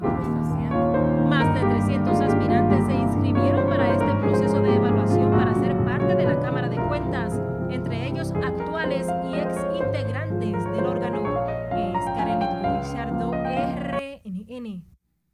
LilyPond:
<<
  \new Staff \with { instrumentName = "Grand piano" } { \time 3/4 \key ees \mixolydian \tempo 4 = 130 <bes g'>4. <f' des''>8 <ees' c''>4 | <ees' bes'>8 <bes g'>4 <aes f'>8 <bes g'>8 <aes f'>8 | \key f \minor <bes g'>4. <f' des''>8 c''16 des''16 bes'16 c''16 | <des' bes'>8 aes'16 c''16 bes'16 aes'16 <bes g'>8 <c' aes'>8 <aes f'>8 |
<bes ges'>4. <f' des''>8 <d' b'>4 | <f' bes'>4 <c' aes'>4 r4 | aes'8 bes'8 c''8 f''8 ees''16 c''16 des''8 | c''4. bes'16 des''16 c''16 aes'16 bes'16 aes'16 |
des''16 f''16 ees''8 f''8 bes''16 g''16 aes''16 f''16 g''8 | f''4. ees''16 g''16 f''8. des''16 | }
  \new Staff \with { instrumentName = "Grand piano" } { \clef bass \time 3/4 \key ees \mixolydian <ees,, ees,>8 <ees bes>8 <ees,, ees,>8 <ees bes>8 <ees,, ees,>8 <ees bes>8 | <g,, g,>8 <ees g>8 <g,, g,>8 <ees g bes>8 <g,, g,>8 <ees g bes>8 | \key f \minor <g,, g,>8 <c e bes>8 <g,, g,>8 <c e bes>8 <g,, g,>8 <c e bes>8 | <aes,, aes,>8 <c f aes>8 <aes,, aes,>8 <c f aes>8 <aes,, aes,>8 <c f>8 |
<bes,,, bes,,>8 <des ges des'>8 <bes,,, bes,,>8 <des ges des'>8 <b,,, b,,>8 <f gis d'>8 | <c,, c,>8 <f aes c'>8 <c,, c,>8 <f aes c'>8 <c,, c,>8 <e g c'>8 | f,4 <f aes c'>4 <f aes c'>4 | aes,,4 <f aes f'>4 <f aes f'>4 |
bes,,4 <f des' f'>4 <f des' f'>4 | des,4 <f bes f'>4 <f bes f'>4 | }
>>